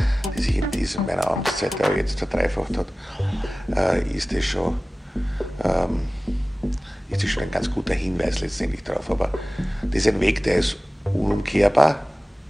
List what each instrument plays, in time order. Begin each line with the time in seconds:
0.00 fm bass G1, kick
0.24 synth arpeggio sound G3, closed hi-hat
0.37 fm bass G1, closed hi-hat
0.49 kick
0.62 synth arpeggio sound D4
0.73 fm bass G1, closed hi-hat
0.98 synth arpeggio sound G3
1.22 closed hi-hat
1.36 synth arpeggio sound G3
1.47 snare, clap
1.72 synth arpeggio sound G3, closed hi-hat
1.85 clap, closed hi-hat
1.96 fm bass G1
2.21 closed hi-hat
2.34 fm bass G1, shaker
2.45 shaker
2.70 fm bass G1, closed hi-hat
2.83 shaker
2.95 shaker
3.19 fm bass G2, closed hi-hat
3.33 fm bass F1, shaker
3.44 snare
3.68 fm bass G1, closed hi-hat
3.82 closed hi-hat, shaker
3.93 fm bass G1, shaker
4.17 closed hi-hat
4.31 fm bass G1, shaker
4.42 shaker
4.67 fm bass G1, closed hi-hat
4.80 shaker
4.91 shaker
5.16 fm bass G1, closed hi-hat
5.29 shaker
5.40 snare, shaker
5.65 fm bass D1, closed hi-hat
5.78 closed hi-hat, shaker
5.90 fm bass G1, shaker
6.14 closed hi-hat
6.28 fm bass G1, shaker
6.39 shaker
6.63 fm bass G1, closed hi-hat
6.77 shaker
6.88 shaker
7.13 fm bass G2, closed hi-hat
7.26 fm bass F1, shaker
7.37 snare, shaker
7.62 fm bass G1, closed hi-hat
7.75 closed hi-hat, shaker
7.86 fm bass G1, shaker
8.11 closed hi-hat
8.24 fm bass G1, shaker
8.35 shaker
8.60 fm bass G1, closed hi-hat
8.73 shaker
8.85 shaker
9.09 fm bass G1, closed hi-hat
9.23 shaker
9.34 snare, shaker
9.59 fm bass D1, closed hi-hat
9.72 closed hi-hat, shaker
9.83 fm bass G1, shaker
10.08 closed hi-hat
10.21 fm bass G1, shaker
10.32 shaker
10.57 fm bass G1, closed hi-hat
10.70 shaker
10.81 shaker
11.06 fm bass G2, closed hi-hat
11.19 fm bass F1, shaker
11.31 snare, shaker
11.55 fm bass G1, closed hi-hat
11.69 closed hi-hat, shaker